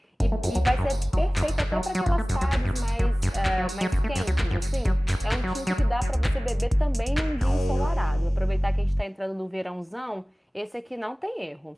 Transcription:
0.20 F#1 F#2, kick, closed hi-hat, tambourine
0.32 A3
0.43 F#2, open hi-hat, tambourine
0.55 C#2 F#3, closed hi-hat, tambourine
0.66 F#2, kick, clap, closed hi-hat, tambourine
0.79 F#1 F#2
0.90 open hi-hat, tambourine
1.01 closed hi-hat, tambourine
1.13 F#1 F#3, kick, closed hi-hat, tambourine
1.36 F#2, clap, open hi-hat, tambourine
1.48 F#1, closed hi-hat, tambourine
1.59 F#2, kick, clap, closed hi-hat
1.72 F#1 F#3
1.83 open hi-hat, tambourine
1.95 F#3, closed hi-hat, tambourine
2.06 F#1 F#2, kick, closed hi-hat, tambourine
2.18 A3
2.29 F#2, kick, open hi-hat, tambourine
2.41 C#2 F#3, closed hi-hat, tambourine
2.52 F#2, kick, clap, closed hi-hat, tambourine
2.65 F#1 F#2
2.75 open hi-hat, tambourine
2.88 closed hi-hat, tambourine
2.99 F#1 F#3, kick, closed hi-hat, tambourine
3.22 F#2, open hi-hat, tambourine
3.34 F#1, closed hi-hat, tambourine
3.45 F#2, kick, clap, closed hi-hat, tambourine
3.58 F#1 F#3
3.69 open hi-hat, tambourine
3.80 F#3, closed hi-hat, tambourine
3.92 F#1 F#2, kick, closed hi-hat, tambourine
4.04 A3
4.15 F#2, open hi-hat, tambourine
4.27 C#2 F#3, closed hi-hat, tambourine
4.38 F#2, kick, clap, closed hi-hat, tambourine
4.51 F#1 F#2
4.62 open hi-hat, tambourine
4.74 closed hi-hat, tambourine
4.85 F#1 F#3, kick, closed hi-hat, tambourine
5.08 F#2, clap, open hi-hat, tambourine
5.20 F#1, closed hi-hat, tambourine
5.32 F#2, kick, clap, closed hi-hat, tambourine
5.44 F#1 F#3
5.55 open hi-hat, tambourine
5.67 F#3, closed hi-hat, tambourine
5.78 F#1, kick, closed hi-hat
6.02 kick, open hi-hat
6.13 C#2, closed hi-hat
6.24 kick, clap, closed hi-hat
6.37 F#1
6.48 open hi-hat
6.60 closed hi-hat
6.71 F#1, kick, closed hi-hat
6.95 open hi-hat
7.06 F#1, closed hi-hat
7.18 kick, clap, closed hi-hat
7.30 F#1
7.41 F#1 F#2, kick, crash

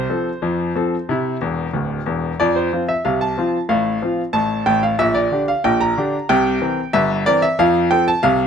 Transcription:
Already playing: C5
0.09 F3 C4 A4
0.42 F2 F3
0.75 F3 C4 A4
1.09 C3 E4
1.41 E1 E2
1.73 D1 D2
2.06 E1 E2
2.40 F2 F3 D5
2.56 C5
2.72 F3 C4 F4
2.89 E5
3.05 C2 C3 F5
3.21 A5
3.37 F3 C4 F4
3.69 A1 A2 F5
4.02 F3 C4 F4
4.33 A1 A2 A5
4.66 A1 A2 G5
4.83 F5
4.99 A#1 A#2 E5
5.14 D5
5.32 D3 D4 G4
5.48 F5
5.64 A#1 A#2 G5
5.81 A#5
5.97 D3 D4 G4
6.29 C2 C3 G5
6.61 E3 C4 A#4
6.93 G1 G2 E5
7.26 E3 C4 A#4 D5
7.42 E5
7.59 F2 F3 F5
7.91 F3 C4 A4 G5
8.08 A5
8.23 C2 C3 F5

